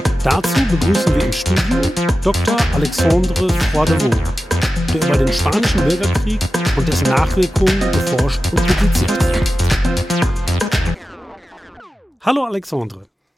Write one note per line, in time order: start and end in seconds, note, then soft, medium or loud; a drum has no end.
0.05 kick loud
0.05 cross-stick medium
0.05 closed hi-hat medium
0.05 high conga medium
0.05 cabasa medium
0.20 cabasa soft
0.31 0.35 F2 medium
0.31 open hi-hat loud
0.44 0.58 F3 loud
0.44 cross-stick medium
0.44 closed hi-hat medium
0.44 high conga soft
0.44 cabasa medium
0.56 0.63 F1 loud
0.56 kick loud
0.56 clap loud
0.56 closed hi-hat medium
0.56 cabasa medium
0.69 low conga loud
0.69 cabasa soft
0.82 0.93 F2 medium
0.82 open hi-hat medium
0.82 high conga medium
0.95 1.02 G#3 medium
0.95 1.05 C4 medium
0.95 1.05 F4 medium
0.95 1.05 C5 medium
0.95 closed hi-hat medium
0.95 cabasa medium
1.07 1.22 D#2 medium
1.07 1.18 C4 medium
1.07 1.18 F4 medium
1.07 1.18 C5 medium
1.07 kick loud
1.07 closed hi-hat medium
1.07 cabasa medium
1.20 1.24 F2 loud
1.20 snare soft
1.20 closed hi-hat soft
1.20 high conga soft
1.20 cabasa soft
1.32 open hi-hat loud
1.46 1.56 F2 medium
1.46 closed hi-hat medium
1.46 cabasa medium
1.58 kick loud
1.58 clap loud
1.58 closed hi-hat medium
1.58 cabasa medium
1.71 1.77 C4 medium
1.71 1.77 F4 medium
1.71 1.77 C5 loud
1.71 closed hi-hat medium
1.71 high conga medium
1.71 low conga medium
1.71 cabasa soft
1.83 1.88 F2 medium
1.83 open hi-hat medium
1.97 2.10 F3 loud
1.97 closed hi-hat medium
1.97 cabasa medium
2.09 2.16 F1 loud
2.09 kick loud
2.09 cross-stick medium
2.09 closed hi-hat medium
2.09 high conga medium
2.09 cabasa medium
2.22 cabasa soft
2.34 2.45 F2 medium
2.34 open hi-hat loud
2.47 2.54 G#3 medium
2.47 cross-stick medium
2.47 closed hi-hat medium
2.47 high conga soft
2.47 cabasa medium
2.59 2.74 D#2 medium
2.59 kick loud
2.59 clap loud
2.59 closed hi-hat medium
2.59 cabasa medium
2.73 2.77 F2 loud
2.73 low conga loud
2.73 cabasa soft
2.85 open hi-hat loud
2.85 high conga medium
2.98 3.08 F2 medium
2.98 3.08 C4 medium
2.98 3.08 F4 medium
2.98 3.08 C5 medium
2.98 closed hi-hat medium
2.98 cabasa medium
3.10 kick loud
3.10 closed hi-hat medium
3.10 cabasa medium
3.23 closed hi-hat soft
3.23 high conga soft
3.23 cabasa soft
3.36 3.40 F2 medium
3.36 open hi-hat loud
3.49 3.63 F3 loud
3.49 kick medium
3.49 closed hi-hat medium
3.49 cabasa medium
3.61 3.69 F1 loud
3.61 kick loud
3.61 snare soft
3.61 clap loud
3.61 closed hi-hat medium
3.61 cabasa medium
3.75 closed hi-hat medium
3.75 high conga medium
3.75 cabasa soft
3.87 3.98 F2 medium
3.87 3.94 C4 medium
3.87 3.94 F4 medium
3.87 3.94 C5 medium
3.87 open hi-hat loud
3.87 low conga loud
4.00 4.07 G#3 medium
4.00 closed hi-hat medium
4.00 cabasa medium
4.12 4.27 D#2 medium
4.12 kick loud
4.12 cross-stick medium
4.12 closed hi-hat medium
4.12 high conga medium
4.12 cabasa medium
4.25 4.29 F2 loud
4.25 cabasa soft
4.38 open hi-hat loud
4.51 4.61 F2 medium
4.51 cross-stick medium
4.51 closed hi-hat medium
4.51 high conga soft
4.51 cabasa medium
4.63 kick loud
4.63 clap loud
4.63 closed hi-hat medium
4.63 cabasa medium
4.76 low conga loud
4.76 cabasa soft
4.88 4.93 F2 medium
4.88 open hi-hat medium
4.88 high conga medium
5.02 5.15 F3 loud
5.02 5.12 C4 medium
5.02 5.12 F4 medium
5.02 5.12 C5 medium
5.02 closed hi-hat medium
5.02 cabasa medium
5.14 5.21 F1 loud
5.14 5.25 C4 medium
5.14 5.25 F4 medium
5.14 5.25 C5 medium
5.14 kick loud
5.14 closed hi-hat medium
5.14 cabasa medium
5.27 snare soft
5.27 closed hi-hat soft
5.27 high conga soft
5.27 cabasa soft
5.39 5.50 F2 medium
5.39 open hi-hat loud
5.52 5.59 G#3 medium
5.52 closed hi-hat medium
5.52 cabasa medium
5.64 5.79 D#2 medium
5.64 kick loud
5.64 clap loud
5.64 closed hi-hat medium
5.64 cabasa medium
5.78 5.82 F2 loud
5.78 5.84 C4 medium
5.78 5.84 F4 medium
5.78 5.84 C5 medium
5.78 closed hi-hat medium
5.78 high conga medium
5.78 low conga loud
5.78 cabasa soft
5.90 open hi-hat loud
6.03 6.13 F2 medium
6.03 closed hi-hat medium
6.03 cabasa medium
6.15 kick loud
6.15 cross-stick medium
6.15 closed hi-hat medium
6.15 high conga medium
6.15 cabasa medium
6.30 cabasa soft
6.41 6.45 F2 medium
6.41 open hi-hat loud
6.54 6.68 F3 loud
6.54 cross-stick medium
6.54 closed hi-hat medium
6.54 high conga soft
6.54 cabasa medium
6.66 6.74 F1 loud
6.66 kick loud
6.66 clap loud
6.66 closed hi-hat medium
6.66 cabasa medium
6.80 low conga loud
6.80 cabasa soft
6.92 7.03 F2 medium
6.92 open hi-hat medium
6.92 high conga medium
7.05 7.12 G#3 medium
7.05 7.15 C4 medium
7.05 7.15 F4 medium
7.05 7.15 C5 medium
7.05 closed hi-hat medium
7.05 cabasa medium
7.17 7.32 D#2 medium
7.17 kick loud
7.17 closed hi-hat medium
7.17 cabasa medium
7.30 7.34 F2 loud
7.30 closed hi-hat soft
7.30 high conga soft
7.30 cabasa soft
7.43 open hi-hat loud
7.56 7.63 F1 loud
7.56 kick medium
7.56 closed hi-hat soft
7.56 cabasa medium
7.67 kick loud
7.67 snare soft
7.67 clap loud
7.67 closed hi-hat medium
7.67 cabasa medium
7.81 7.88 C4 loud
7.81 7.87 F4 medium
7.81 7.88 D#5 loud
7.81 closed hi-hat medium
7.81 high conga medium
7.81 cabasa soft
7.93 8.01 F2 loud
7.93 8.04 C4 medium
7.93 8.04 F4 medium
7.93 8.04 C5 medium
7.93 open hi-hat medium
7.93 low conga loud
8.07 8.13 F3 medium
8.07 closed hi-hat medium
8.07 cabasa medium
8.18 kick loud
8.18 cross-stick medium
8.18 closed hi-hat medium
8.18 high conga medium
8.18 cabasa medium
8.33 cabasa soft
8.44 8.49 F2 medium
8.44 open hi-hat loud
8.57 8.71 F3 loud
8.57 cross-stick medium
8.57 closed hi-hat soft
8.57 high conga soft
8.57 cabasa medium
8.69 8.77 F1 loud
8.69 kick loud
8.69 clap loud
8.69 closed hi-hat medium
8.69 cabasa medium
8.83 low conga loud
8.83 cabasa soft
8.95 9.06 F2 medium
8.95 open hi-hat medium
8.95 high conga medium
9.08 9.15 G#3 medium
9.08 9.18 C4 medium
9.08 9.18 F4 medium
9.08 9.18 C5 medium
9.08 closed hi-hat medium
9.08 cabasa medium
9.20 9.35 D#2 medium
9.20 9.32 C4 medium
9.20 9.32 F4 medium
9.20 9.32 C5 medium
9.20 kick loud
9.20 closed hi-hat medium
9.20 cabasa medium
9.33 9.38 F2 loud
9.33 snare soft
9.33 closed hi-hat soft
9.33 high conga soft
9.33 cabasa soft
9.46 open hi-hat loud
9.59 9.69 F2 medium
9.59 closed hi-hat soft
9.59 cabasa medium
9.71 kick loud
9.71 clap loud
9.71 closed hi-hat medium
9.71 cabasa medium
9.85 9.91 C4 medium
9.85 9.91 F4 medium
9.85 9.91 C5 medium
9.85 closed hi-hat medium
9.85 high conga medium
9.85 low conga medium
9.85 cabasa soft
9.97 10.01 F2 medium
9.97 open hi-hat medium
10.10 10.23 F3 loud
10.10 closed hi-hat medium
10.10 cabasa medium
10.22 10.29 F1 loud
10.22 kick loud
10.22 cross-stick medium
10.22 closed hi-hat medium
10.22 high conga medium
10.22 cabasa medium
10.36 cabasa soft
10.47 10.58 F2 medium
10.47 open hi-hat loud
10.60 10.67 G#3 medium
10.60 cross-stick medium
10.60 closed hi-hat medium
10.60 high conga soft
10.60 cabasa medium
10.73 10.88 D#2 medium
10.73 kick loud
10.73 clap loud
10.73 closed hi-hat medium
10.73 cabasa medium
10.86 10.90 F2 loud
10.86 low conga medium
10.86 cabasa soft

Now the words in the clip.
Dazu begrüßen wir im Studio Dr. Alexandre Froidevaux, der über den Spanischen Bürgerkrieg und dessen Nachwirkungen geforscht und publiziert hat. Hallo Alexandre.